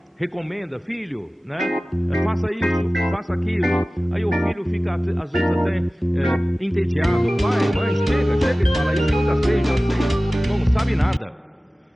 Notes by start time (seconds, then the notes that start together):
1.59 C4 D#4 F4 G#4
1.92 F2
2.13 C4 D#4 F4 G4
2.60 F2 C4 D#4 F4 G#4
2.95 C4 E4 F4 A4
3.28 F2
3.63 B3 D4 F4 G4
3.97 F2
4.31 A#3 D4 D#4 G4
4.65 F2
5.34 F2 A#3 D4 D#4 A#4
6.02 F2
6.23 A#3 C4 D#4 F#4
6.71 F2
7.02 A#2 D#4, kick, ride
7.07 F4
7.28 G4
7.38 G#2, kick, hi-hat pedal, ride
7.50 snare
7.60 G#3 D4 G4, snare, ride
7.72 G2 A#4, kick, ride
8.06 D2 G#3 D4 G4 G#4, kick, hi-hat pedal, ride
8.41 F2 C5, kick, snare, ride
8.63 C5, kick
8.75 D#2, kick, hi-hat pedal, ride
8.97 G#3 D4 G4 A#4, ride
9.08 D2, kick, ride
9.13 G#4
9.43 C2 G#3 D4 F4 G4, kick, hi-hat pedal, ride
9.64 G4, snare, ride
9.77 A#1, kick, ride
9.89 snare
9.99 G#3 D4 G4, snare
10.10 G#1, kick, hi-hat pedal, ride
10.32 G#3 D4 G4, ride
10.44 A#1, kick, ride
10.67 kick
10.79 C2, kick, hi-hat pedal, ride
11.01 kick, ride
11.13 D2, kick, ride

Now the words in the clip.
recomenda, filho, né? Faça isso, faça aquilo. Aí o filho fica às vezes até é, entediado. Pai, mãe, chega, chega de falar isso. Eu já sei, já sei. Irmão, não sabe nada.